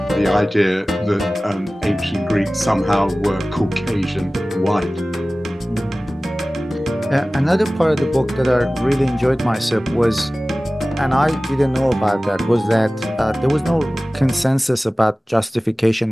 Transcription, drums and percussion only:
0.10 high bongo, high conga, high timbale, maracas
0.25 high bongo, high conga, high timbale, maracas
0.88 high bongo, high conga, high timbale, maracas
1.20 high bongo, high conga, high timbale, maracas
1.35 high bongo, high conga, high timbale, maracas
1.51 high bongo, high conga, high timbale, maracas
1.67 high bongo, high conga, maracas
1.83 high bongo, low conga, high timbale, maracas
1.99 high bongo, high conga, low conga, maracas
2.14 high bongo, high conga, high timbale, maracas
2.30 high bongo, low bongo, high conga, high timbale, maracas
2.46 maracas
2.61 high bongo, high conga, high timbale, maracas
2.77 high bongo, high conga, maracas
2.93 high bongo, high conga, high timbale, maracas
3.09 high bongo, high conga, maracas
3.24 high bongo, high conga, high timbale, maracas
3.40 high bongo, high conga, high timbale, maracas
3.56 high bongo, low bongo, high conga, low timbale, maracas
3.72 high conga, high timbale, maracas
3.87 high bongo, high conga, high timbale, maracas
4.03 high bongo, high conga, high timbale, maracas
4.19 high bongo, high conga, maracas
4.34 high bongo, low conga, high timbale, maracas
4.50 high bongo, high conga, maracas
4.66 high bongo, high conga, high timbale, maracas
4.82 high bongo, low bongo, high conga, high timbale, maracas
4.98 maracas
5.13 high bongo, high timbale, maracas
5.29 high bongo, high conga, maracas
5.45 high bongo, high conga, high timbale, maracas
5.61 high bongo, high conga, maracas
5.77 high bongo, high conga, high timbale, maracas
5.92 high bongo, high conga, high timbale, maracas
6.08 high bongo, low bongo, high conga, maracas
6.24 high conga, high timbale, maracas
6.39 high bongo, high conga, high timbale, maracas
6.55 high bongo, high conga, high timbale, maracas
6.71 high bongo, high conga, maracas
6.86 low conga, high timbale, maracas
7.02 high bongo, high conga, maracas
7.18 high bongo, high conga, high timbale, maracas
7.34 high bongo, low bongo, high conga, high timbale, maracas
7.50 high conga, maracas
7.66 high bongo, high conga, high timbale, maracas
7.81 high bongo, high conga, maracas
7.97 high bongo, high conga, high timbale, maracas
8.13 high bongo, high conga, maracas
8.29 high bongo, high conga, high timbale, maracas
8.45 high bongo, high conga, high timbale, maracas
8.60 high bongo, low bongo, high conga, maracas
8.76 high conga, high timbale, maracas
8.92 high bongo, high timbale, maracas
9.08 high bongo, high conga, high timbale, maracas
9.23 high bongo, high conga, maracas
9.39 high bongo, low conga, high timbale, maracas
9.54 high bongo, high conga, maracas
9.71 high bongo, high conga, high timbale, maracas
9.86 high bongo, low bongo, high conga, high timbale, low timbale, maracas
10.02 high conga, maracas
10.18 high bongo, high conga, high timbale, maracas
10.34 high bongo, high conga, maracas
10.49 high bongo, high conga, high timbale, maracas
10.65 high bongo, high conga, maracas
10.80 high bongo, high conga, high timbale, maracas
10.91 high bongo
10.97 high conga, high timbale, maracas
11.12 low bongo, high conga, low timbale, maracas
11.22 low bongo
11.29 high conga, high timbale, maracas
11.33 low bongo
11.44 high bongo, high conga, high timbale, maracas
11.61 high conga, maracas
11.76 high bongo, high conga, high timbale, low timbale, maracas
11.92 high conga, low conga, high timbale, maracas
12.08 high bongo, high conga, maracas
12.23 high conga, high timbale, maracas
12.39 high bongo, low bongo, high conga, high timbale, low timbale, maracas
12.55 high conga, maracas
12.71 high bongo, high conga, high timbale, maracas
12.87 high bongo, high conga, maracas
13.02 high bongo, high conga, high timbale, low timbale, maracas
13.18 high bongo, high conga, maracas
13.34 high bongo, high conga, high timbale, maracas
13.50 high bongo, high conga, high timbale, maracas
13.66 high bongo, low bongo, high conga, low timbale, maracas
13.81 high timbale, maracas
13.97 high bongo, high conga, high timbale, maracas
14.13 high conga, maracas
14.29 high bongo, high conga, high timbale, low timbale, maracas

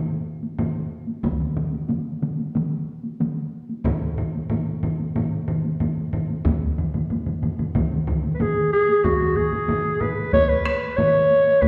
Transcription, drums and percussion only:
0.43 taiko high
0.59 taiko low-mid, taiko high
1.07 taiko high
1.23 taiko, taiko mid, taiko high
1.40 taiko mid
1.57 taiko mid
1.73 taiko high
1.89 taiko mid, taiko high
2.22 taiko mid, taiko high
2.38 taiko high
2.55 taiko mid, taiko high
3.03 taiko high
3.20 taiko mid, taiko high
3.69 taiko high
3.84 taiko, taiko low-mid, taiko high
4.18 taiko low-mid
4.35 taiko high
4.50 taiko low-mid, taiko high
4.83 taiko low-mid, taiko high
4.99 taiko high
5.15 taiko low-mid, taiko high
5.48 taiko low-mid
5.64 taiko high
5.80 taiko low-mid, taiko high
6.13 taiko low-mid
6.30 taiko high
6.45 taiko, taiko low-mid, taiko mid, taiko high
6.78 taiko low-mid, taiko mid
6.94 taiko low-mid, taiko mid, taiko high
7.10 taiko low-mid, taiko mid, taiko high
7.26 taiko low-mid, taiko mid
7.43 taiko low-mid, taiko mid, taiko high
7.59 taiko low-mid, taiko mid, taiko high
7.75 taiko, taiko low-mid, taiko mid, taiko high
8.07 taiko, taiko low-mid, taiko mid
8.23 taiko high
8.40 taiko low-mid, taiko mid, taiko high
8.88 taiko high
9.04 taiko, taiko low-mid, taiko high
9.21 taiko low-mid, taiko high
9.37 taiko low-mid, taiko high
9.52 taiko low-mid, taiko high
9.68 taiko low-mid, taiko high
9.84 taiko high
10.01 taiko low-mid, taiko high
10.18 taiko high
10.33 taiko, taiko low-mid, taiko high
10.50 taiko high
10.65 taiko rim, taiko high
10.98 taiko low-mid, taiko high
11.15 taiko high
11.30 taiko high
11.46 taiko high
11.62 taiko, taiko mid, taiko high

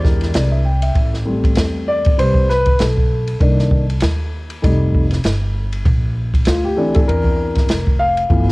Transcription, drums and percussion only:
0.04 kick, snare
0.21 snare, ride
0.34 snare, hi-hat pedal, ride
0.82 ride
0.95 kick, ride
1.14 snare
1.44 kick, ride
1.55 snare, hi-hat pedal, ride
2.05 kick, ride
2.19 ride
2.34 kick
2.50 snare
2.66 kick, ride
2.79 snare, hi-hat pedal, ride
2.97 kick
3.27 ride
3.40 kick, ride
3.59 snare
3.71 kick
3.90 ride
4.00 snare, hi-hat pedal, ride
4.50 ride
4.64 kick, ride
4.95 kick
5.11 snare, ride
5.24 snare, hi-hat pedal, ride
5.72 ride
5.85 kick, ride
6.34 kick, ride
6.45 snare, hi-hat pedal, ride
6.94 kick, ride
7.09 ride
7.24 kick
7.55 kick, snare, ride
7.69 snare, hi-hat pedal, ride
7.87 kick
8.17 ride
8.30 kick, ride
8.48 snare

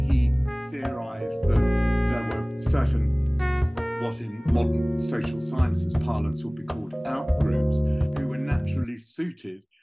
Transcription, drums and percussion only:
0.10 cajon bass
0.47 cajon slap
0.85 cajon slap
1.20 cajon slap
1.56 cajon bass
2.31 cajon slap
2.66 cajon bass
3.05 cajon slap
3.39 cajon slap
3.62 cajon bass
3.77 cajon slap
4.13 cajon slap
4.48 cajon bass
4.87 cajon slap
5.24 cajon slap
5.59 cajon bass
5.95 cajon bass
6.32 cajon slap
6.70 cajon slap
7.05 cajon slap
7.41 cajon bass
7.80 cajon slap
8.01 cajon bass
8.16 cajon slap
8.51 cajon bass

